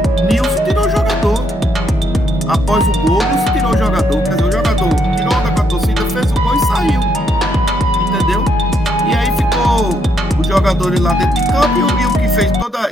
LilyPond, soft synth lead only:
\new Staff \with { instrumentName = "Soft synth lead" } { \time 4/4 \key e \lydian \tempo 4 = 114 cis''4 dis''8 e''4 r4. | r4 ais''4 fis''4 cis''4 | d''4 fis''2~ fis''8 r8 | b''8. gis''8. ais''8 b''2 |
gis''2.~ gis''8 r8 | r4 gis''8 fis''8 b''4 dis''8. fis''16 | }